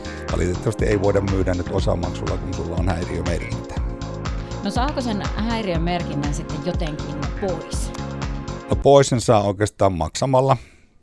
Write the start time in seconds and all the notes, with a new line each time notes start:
Already playing: G#3 D#4 F4 G4 C5
0.05 D#2, open hi-hat
0.17 G#3 D#4 F4 G4 C5, closed hi-hat
0.29 kick, clap, closed hi-hat
0.42 clap, closed hi-hat
0.54 F1 G#3 D#4 F4 G4 C5, open hi-hat
0.67 closed hi-hat
0.79 kick, closed hi-hat
0.92 F1, finger snap, closed hi-hat
1.03 G#3 D#4 F4 G4 C5, open hi-hat
1.16 C2, closed hi-hat
1.28 kick, clap, closed hi-hat
1.41 G#3 D#4 F4 G4 C5, kick, closed hi-hat
1.53 open hi-hat
1.66 C2, closed hi-hat
1.78 A#1 A#3 C#4 F4 G#4 C5, kick, closed hi-hat
1.91 closed hi-hat
2.03 G#1, open hi-hat
2.15 A#3 C#4 F4 G#4 C5, closed hi-hat
2.27 kick, clap, closed hi-hat
2.41 closed hi-hat
2.52 A#1 A#3 C#4 F4 G#4 C5, open hi-hat
2.65 closed hi-hat
2.77 kick, closed hi-hat
2.90 finger snap, closed hi-hat
3.02 A#1 A#3 C#4 F4 G#4 C5, open hi-hat
3.15 closed hi-hat
3.27 kick, clap, closed hi-hat
3.39 A#2 A#3 C#4 F4 G#4 C5, closed hi-hat
3.52 A#1, open hi-hat
3.64 closed hi-hat
3.76 A#1 A#3 C#4 F4 G#4 C5, kick, closed hi-hat
3.89 closed hi-hat
4.01 G#1, open hi-hat
4.14 A#3 C#4 F4 G#4 C5, closed hi-hat
4.26 kick, clap, closed hi-hat
4.39 clap, closed hi-hat
4.51 A#1 A#3 C#4 F4 G#4 C5, open hi-hat
4.64 closed hi-hat
4.76 kick, closed hi-hat
4.88 A#1, finger snap, closed hi-hat
5.00 A#3 C#4 F4 G#4 C5, open hi-hat
5.13 F1, closed hi-hat
5.25 kick, clap, closed hi-hat
5.37 A#3 C#4 F4 G#4 C5, kick, closed hi-hat
5.50 F1, open hi-hat
5.63 closed hi-hat
5.74 F#1 A#3 C#4 F4 G#4 C5, kick, closed hi-hat
5.88 closed hi-hat
6.00 C#2, open hi-hat
6.12 A#3 C#4 F4 G#4 C5, closed hi-hat
6.24 kick, clap, closed hi-hat
6.37 closed hi-hat
6.49 F#1 A#3 C#4 F4 G#4 C5, open hi-hat
6.62 closed hi-hat
6.74 kick, closed hi-hat
6.87 finger snap, closed hi-hat
6.99 F#1 A#3 C#4 F4 G#4 C5, open hi-hat
7.12 closed hi-hat
7.23 kick, clap, closed hi-hat
7.36 F#2 A#3 C#4 F4 G#4 C5, closed hi-hat
7.48 F#1, open hi-hat
7.61 closed hi-hat
7.73 F#1 A#3 C#4 F4 G#4 C5, kick, closed hi-hat
7.86 closed hi-hat
7.98 C#2, open hi-hat
8.10 A#3 C#4 F4 G#4 C5, closed hi-hat
8.22 kick, clap, closed hi-hat
8.35 clap, closed hi-hat
8.47 F#1 A#3 C#4 F4 G#4 C5, open hi-hat
8.60 closed hi-hat
8.72 kick, closed hi-hat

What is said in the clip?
valitettavasti ei voida myydä nyt osamaksulla, kun sulla on häiriömerkintä. No saako sen häiriömerkinnän sitten jotenkin pois? No pois sen saa oikeastaan maksamalla,